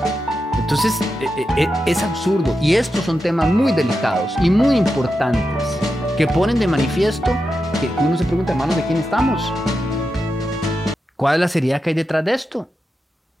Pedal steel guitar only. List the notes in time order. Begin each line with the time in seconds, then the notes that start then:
Already playing: A4 D5 F#5
1.50 A4 B4 F#5
1.70 G#4
1.77 E5
3.42 G4 B4 E5
3.68 D5
5.34 G4 B4 D5
5.54 F#4
5.60 A4
7.26 F#4 B4 D5
7.51 G#4 E5
9.20 A4 B4 E5
9.46 C#5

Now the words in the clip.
Entonces, e, e, e, es absurdo. Y estos son temas muy delicados y muy importantes que ponen de manifiesto que, uno se pregunta, hermanos, ¿de quién estamos? ¿Cuál es la seriedad que hay detrás de esto?